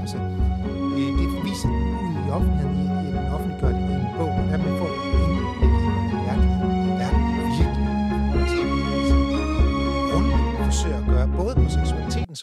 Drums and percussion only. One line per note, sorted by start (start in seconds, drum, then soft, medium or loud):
0.39 taiko medium
1.15 taiko medium
1.64 taiko medium
2.39 taiko medium
3.14 taiko medium
3.63 taiko medium
4.38 taiko medium
5.13 taiko medium
5.62 taiko medium
6.37 taiko medium
7.11 taiko medium
7.60 taiko medium
8.35 taiko medium
9.10 taiko medium
9.59 taiko medium
10.33 taiko medium
11.07 taiko medium
11.56 taiko medium